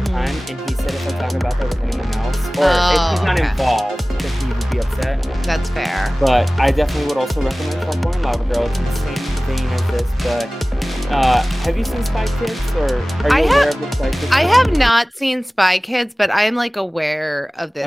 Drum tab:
HH |x-----x-----x-----o-----x-----x-----x-----x-----|x-----x-----x-----o-----x-----x-----x-----x-----|x-----x-----x-----o-----x-----x-----x-----x-----|x-----x-----x-----o-----x-----x-----x-----x-----|
SD |------o-----------r-----o--------r-----r-----r--|------------------r-----o-----r--------------r--|------o-----------r-----o--------r-----r-----r--|------------------r-----o-----r--------------r--|
BD |o-----------------o--------------------o--------|o-----------------------------------------------|o-----------------o--------------------o--------|o-----------------------------------------------|

HH |x-----x-----x-----o-----x-----x-----x-----x-----|x-----x-----x-----o-----x-----x-----x-----x-----|x-----x-----x-----o-----x-----x-----x-----x-----|x-----x-----x-----o-----x-----x-----x-----x-----|
SD |------o-----------r-----o--------r-----r-----r--|------------------r-----o-----r--------------r--|------o-----------r-----o--------r--o---o---o---|------------------r-----o-----r--------------r--|
BD |o-----------------o--------------------o--------|o-----------------------------------------------|o-----------------o--------------------o--------|o-----------------------------------------------|

HH |x-----x-----x-----o-----x-----x-----x-----x-----|
SD |------o-----------r-----o--------r-----r-----r--|
BD |o-----------------o--------------------o--------|